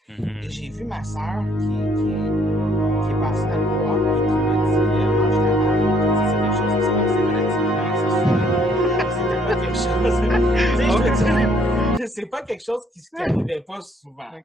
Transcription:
0.14 G#1 G#3
0.28 D#4
0.93 F4
1.22 A#4
1.45 C5
1.55 F#4
8.62 A#1 G#3 A#3 D#4
9.46 G#4
10.33 C#5

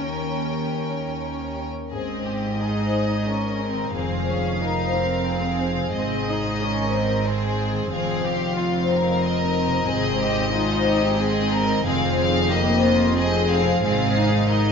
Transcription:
Already playing: D#2 D#3 A#3 C#4 A#4 C#5 G5 A#5
0.13 C#4
0.31 G4
0.49 A#4
0.66 C#5
0.84 G5
1.02 A#5
1.20 G5
1.38 C#5
1.57 A#4
1.74 C#4
1.91 G#1 G#2 C4 G#4 D#5
2.14 C4
2.26 G4
2.37 D#4
2.60 D#4 G#4
2.83 C5
3.06 D#5
3.28 G#3 C#4 A#4
3.50 D#4
3.60 C4
3.73 D#3
3.94 F1 F2 C4 G#4 F5
4.17 C4
4.28 C#4
4.40 D#4
4.61 D#4 F4 A#4
4.84 C5
4.94 C4
5.06 D#5
5.30 G#4
5.51 D#4
5.74 C3
5.95 G#1 G#2 C4 G#4 D#5
6.18 C4
6.29 D#4
6.40 D#4
6.62 C#4 A#4
6.85 C5
6.95 C4
7.07 D#5
7.28 G#4 C5
7.49 D#4
7.71 D#3
7.92 F1 F2 C4 G#4 F5
8.15 C4
8.26 G4
8.36 D#4
8.57 C4 F4
8.79 C5
8.92 A#4
9.01 D#5
9.25 D#5
9.44 D#4
9.66 C3
9.87 G#1 G#2 C4 G#4
10.10 C4
10.21 G4
10.31 D#4
10.53 G#3 D#4 F4
10.76 C5
10.87 G4
10.98 D#5
11.19 C4 G#4
11.42 D#4
11.54 A#4
11.63 D#3
11.85 F1 F2 C4 G#4 F5
12.07 C4
12.20 F5
12.29 D#4
12.51 A#3 F4 G4 D#5
12.73 C5
12.84 F4
12.95 D#5
13.16 C4 G#4 D#5
13.40 D#4
13.52 F5
13.62 C3
13.84 G#1 G#2 C4 G#4 F5
14.06 C4
14.16 D#4
14.28 D#4
14.51 G#4 A#4 D#5

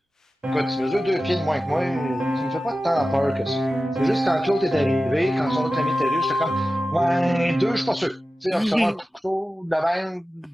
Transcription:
0.44 C3 C4 G5
0.94 G4 F5
1.19 G2 C4 E5
1.46 G5
1.69 C3 G4
1.94 B3 A5
2.20 C3 C4
2.70 G4 G5
2.96 G2 C4 E5
3.46 C3 G4 E5
3.71 B3
3.96 C3 C4 G5
4.46 G4 F5
4.71 G2 C4 E5
5.21 C3 G4 G5
5.46 B3 B5
5.71 C3 C4 C6
6.22 G4
6.47 G2 C4
6.98 C3 G4
7.24 B3
7.49 C3 C4

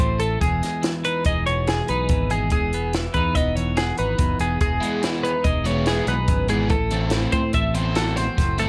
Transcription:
Already playing: E3 A3 C4 F#4 C5
0.00 A1 A2
0.20 A3 A4, closed hi-hat
0.41 E1 E2 G#4, kick, closed hi-hat
0.63 G#3, snare, closed hi-hat
0.82 E3, snare, closed hi-hat
1.04 D#4 B4, closed hi-hat
1.25 E1 G#3 D#5, kick, closed hi-hat
1.46 B2 C#5, closed hi-hat
1.67 G#4, snare, closed hi-hat
1.88 B1 D#4 B4, closed hi-hat
2.09 G#1 E2, kick, closed hi-hat
2.30 G#3 G#4, closed hi-hat
2.50 E1 E2 G#4, kick, closed hi-hat
2.73 B3, closed hi-hat
2.93 E3, snare, closed hi-hat
3.14 E2 D#4 B4, kick, closed hi-hat
3.35 E1 B3 D#5, kick, closed hi-hat
3.56 E2 C#5, closed hi-hat
3.77 F#4 G#4, snare, closed hi-hat
3.98 G#1 D#4 B4, closed hi-hat
4.18 F#1 E2, kick, closed hi-hat
4.40 E1 B3 G#4, closed hi-hat
4.61 E1 E2 G#4, kick, closed hi-hat
4.81 E3 G#3 B3 E4, closed hi-hat
5.03 E3 G#3 B3 E4, snare, closed hi-hat
5.24 D#4 B4, closed hi-hat
5.44 E1 G#3 D#5, kick, closed hi-hat
5.65 B2 E3 G#3 B3 E4 C#5, closed hi-hat
5.86 E3 G#3 B3 E4 G#4, snare, closed hi-hat
6.07 B1 D#4 B4, closed hi-hat
6.28 G#1 F#2, kick, closed hi-hat
6.48 G#2 E3 G#3 B3 E4 G#4, closed hi-hat
6.70 A1 A2 A4, kick, closed hi-hat
6.91 E3 A3 C4 E4, closed hi-hat
7.10 E3 A3 C4 E4, snare, closed hi-hat
7.32 A2 C4 C5, kick, closed hi-hat
7.53 A1 A3 E5, kick, closed hi-hat
7.74 E2 E3 A3 C4 E4 C5, closed hi-hat
7.95 E3 A3 C4 E4 F#4 A4, snare, closed hi-hat
8.16 C4 C5, snare, closed hi-hat
8.37 F#1 A2, kick, snare, closed hi-hat
8.58 E3 A3 C4 E4 A4, closed hi-hat

